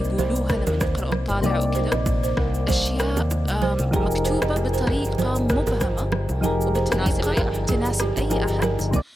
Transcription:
Already playing: picked electric bass C2, synth keys C3 A#3 D#4 D5
0.04 shaker
0.18 picked electric bass C2, balafon C5, low conga, shaker
0.35 shaker
0.49 balafon A#4, kick, cross-stick, shaker
0.67 picked electric bass D#2, balafon A#4, low bongo, shaker
0.81 balafon C5, kick, cross-stick, high bongo, shaker
0.98 picked electric bass C2, shaker
1.12 cross-stick, low conga
1.29 picked electric bass G1, high bongo, shaker
1.41 picked electric bass C2, synth keys C3 A#3 D#4, low conga, shaker
1.46 synth keys D5
1.61 shaker
1.75 balafon C5, shaker
1.92 picked electric bass A#1, balafon D#5, cross-stick, low bongo, shaker
2.06 kick, high bongo, shaker
2.23 balafon C5, shaker
2.37 picked electric bass C2, balafon A#4, kick, cross-stick
2.54 shaker
2.68 picked electric bass C2, balafon C5, kick, low conga, shaker
2.85 shaker
2.99 balafon A#4, cross-stick, shaker
3.17 picked electric bass D#2, low bongo, shaker
3.31 high bongo, shaker
3.48 picked electric bass C2, shaker
3.62 balafon C5, low conga
3.79 picked electric bass C2, high bongo, shaker
3.91 picked electric bass F1, synth keys F3 D#4 G4 G#4, kick, low conga, shaker
3.96 synth keys A#4
4.11 shaker
4.25 balafon C5, shaker
4.42 picked electric bass F1, balafon D#5, cross-stick, low bongo, shaker
4.56 high bongo, shaker
4.73 balafon C5, shaker
4.87 picked electric bass G1, balafon A#4, kick, cross-stick
5.04 shaker
5.18 picked electric bass G1, balafon C5, low conga, shaker
5.35 shaker
5.49 balafon A#4, kick, cross-stick, shaker
5.67 picked electric bass G#1, balafon A#4, low bongo, shaker
5.81 balafon C5, kick, cross-stick, high bongo, shaker
5.98 picked electric bass G1, shaker
6.12 cross-stick, low conga
6.29 picked electric bass C2, high bongo, shaker
6.41 picked electric bass F1, synth keys F3 D#4 G4 G#4, low conga, shaker
6.46 synth keys A#4
6.61 shaker
6.75 balafon C5, shaker
6.92 picked electric bass F1, balafon A#4, cross-stick, low bongo, shaker
7.06 kick, high bongo, shaker
7.23 balafon G#4, shaker
7.37 picked electric bass G1, balafon A#4, kick, cross-stick, shaker
7.54 shaker
7.68 picked electric bass G1, balafon G#4, kick, low conga, shaker
7.85 shaker
7.99 balafon G4, cross-stick, shaker
8.17 picked electric bass G#1, low bongo, shaker
8.30 synth keys F3 D#4 G4 G#4 A#4, high bongo, shaker
8.48 picked electric bass G1, shaker
8.62 balafon A#4, cross-stick, high bongo, low conga, shaker
8.79 picked electric bass G1, high bongo, shaker
8.91 picked electric bass C2, synth keys C3 A#3 D#4, kick, low conga, shaker
8.96 synth keys D5

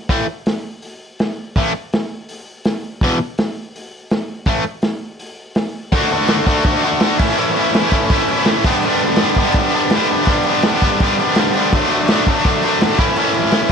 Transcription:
0.09 overdriven electric guitar A2 E3 A3, kick, open hi-hat
0.46 snare, open hi-hat
0.82 open hi-hat
1.19 snare, open hi-hat
1.56 overdriven electric guitar A2 E3 A3, kick, open hi-hat
1.93 snare, open hi-hat
2.29 open hi-hat
2.65 snare, open hi-hat
3.01 overdriven electric guitar E2 B2 E3, kick, open hi-hat
3.38 snare, open hi-hat
3.76 open hi-hat
4.10 snare, open hi-hat
4.46 overdriven electric guitar A2 E3 A3, kick, open hi-hat
4.82 snare, open hi-hat
5.19 open hi-hat
5.55 snare, open hi-hat
5.92 overdriven electric guitar D3 A3 D4 F#4, kick, crash
6.11 overdriven electric guitar A3 D4 F#4, crash
6.21 snare
6.28 overdriven electric guitar D3 A3 D4 F#4, snare, crash
6.46 overdriven electric guitar D3 A3 D4 F#4, kick, crash
6.63 overdriven electric guitar D3 A3 D4, kick, crash
6.67 overdriven electric guitar F#4
6.83 overdriven electric guitar D4 F#4, crash
6.87 overdriven electric guitar A3
7.00 overdriven electric guitar D3 A3 D4 F#4, snare, crash
7.19 overdriven electric guitar A2 E3 A3 C#4 E4, kick, crash
7.36 overdriven electric guitar A2 E3 A3 C#4 E4, crash
7.56 overdriven electric guitar A3 C#4 E4, crash
7.74 overdriven electric guitar E3 A3 C#4 E4, snare, crash
7.91 overdriven electric guitar A3 C#4 E4, kick, crash
7.95 overdriven electric guitar A2 E3
8.10 overdriven electric guitar E3 A3 C#4, kick, crash
8.14 overdriven electric guitar E4
8.28 overdriven electric guitar A3 C#4 E4, crash
8.45 overdriven electric guitar A2 E3 A3 C#4, snare, crash
8.50 overdriven electric guitar E4
8.64 overdriven electric guitar D3 G3 B3 D4, kick, crash
8.69 overdriven electric guitar G2
8.83 overdriven electric guitar G2 D3 G3 B3, crash
8.87 overdriven electric guitar D4
9.00 overdriven electric guitar D4, crash
9.05 overdriven electric guitar G3 B3
9.10 snare
9.16 snare, crash
9.21 overdriven electric guitar D3 G3 B3 D4
9.35 overdriven electric guitar D4, kick, crash
9.39 overdriven electric guitar G2 D3 G3 B3
9.52 kick, crash
9.57 overdriven electric guitar D3 G3 B3 D4
9.72 overdriven electric guitar D4, crash
9.76 overdriven electric guitar G3 B3
9.90 overdriven electric guitar G2 D3, snare, crash
9.95 overdriven electric guitar G3 B3 D4
10.07 crash
10.12 overdriven electric guitar G3 B3 D4
10.25 kick, crash
10.30 overdriven electric guitar G2 D3 G3 B3 D4
10.43 overdriven electric guitar D4, crash
10.48 overdriven electric guitar G3 B3
10.62 overdriven electric guitar D3, snare, crash
10.67 overdriven electric guitar G3 B3 D4
10.81 overdriven electric guitar B3 D4, kick, crash
10.85 overdriven electric guitar G2 D3 G3
11.00 overdriven electric guitar D3 G3 B3 D4, kick, crash
11.19 overdriven electric guitar G3 B3 D4, crash
11.35 overdriven electric guitar G2 D3 G3, snare, crash
11.40 overdriven electric guitar B3 D4
11.54 overdriven electric guitar B3 D4, crash
11.59 overdriven electric guitar G3
11.73 overdriven electric guitar D3 F#3 A3 D4, kick, crash
11.91 overdriven electric guitar F#3 A3 D4, crash
12.08 overdriven electric guitar D3 F#3 A3, snare, crash
12.12 overdriven electric guitar D4
12.26 overdriven electric guitar D3 F#3 A3 D4, kick, crash
12.45 overdriven electric guitar D3 F#3 A3 D4, kick, crash
12.63 overdriven electric guitar F#3 A3 D4, crash
12.81 overdriven electric guitar D3 F#3 A3 D4, snare, crash
12.99 overdriven electric guitar E3 A3 C#4 E4, kick, crash
13.03 overdriven electric guitar A2
13.16 overdriven electric guitar A2 E3 A3 C#4 E4, crash
13.34 overdriven electric guitar A3 C#4 E4, crash
13.45 snare
13.51 overdriven electric guitar E3 A3 C#4 E4, snare, crash
13.69 crash

